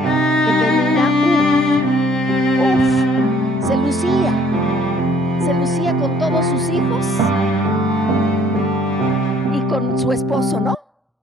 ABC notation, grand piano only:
X:1
M:4/4
L:1/8
Q:1/4=67
K:Cdor
V:1 name="Grand piano" clef=bass
C, G, C, G, C, G, C, G, | F,, C, F, C, F, C, F, C, | G,, D, G,, D, C, G, C, G, |]